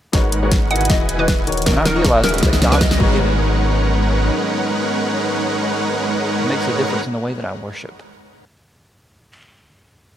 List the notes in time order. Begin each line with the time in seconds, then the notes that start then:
0.12 G#1 C#3 G#3 A#3 B3 D#4 F#4 A#4 B4 C#5 F#5, kick, snare, closed hi-hat, riser
0.32 closed hi-hat
0.42 G#3 D#4 F#4 A#4 B4 C#5 F#5
0.52 kick, snare, closed hi-hat
0.70 G#3 D#4 E4 F#4 A#4 B4 D#5 F#5 G#5, closed hi-hat
0.76 closed hi-hat
0.81 closed hi-hat
0.85 E3, closed hi-hat
0.89 E1 E3 G#3 E4 F#4 G#4 D#5, kick, snare, closed hi-hat
1.00 E4 B4 D#5 F#5 G#5
1.09 closed hi-hat
1.18 E3 E4 F#4 G#4 B4 D#5
1.28 B4, kick, snare, closed hi-hat
1.38 E4 B4 D#5 F#5 G#5
1.46 D#1 D#3 C#4 D#4 F#4 A#4 C#5, closed hi-hat
1.52 closed hi-hat
1.57 closed hi-hat
1.62 D#3 D#4, closed hi-hat
1.66 D#4 F#4 A#4 C#5 D#5 F#5 A#5 C#6, kick, snare, closed hi-hat
1.76 A#4
1.85 A#4, snare, closed hi-hat
1.95 D#3 D#4 F#4 A#4 C#5 D#5 F#5 A#5 C#6
2.04 kick, snare, closed hi-hat
2.23 D#3 C#4 D#4 F#4 G#4 A#4 B4 D#5 E5 F#5, snare, closed hi-hat
2.29 closed hi-hat
2.34 closed hi-hat
2.38 C#3 G#3, closed hi-hat
2.42 C#2 E3 B3 D#4 E4 F#4 B4, kick, snare, closed hi-hat
2.53 C#4 G#4 B4 D#5 E5 F#5, snare
2.62 snare, closed hi-hat
2.71 C#3 G#3 D#4 E4 F#4 B4, snare
2.81 D#5, kick, snare, closed hi-hat
2.91 C#4 G#4 B4 D#5 E5 F#5, snare
2.97 G#1 F#3 G#3 B3 C#4 D#4 F#4 A#4 B4 C#5 F#5 A#5, kick
3.02 B3 C#5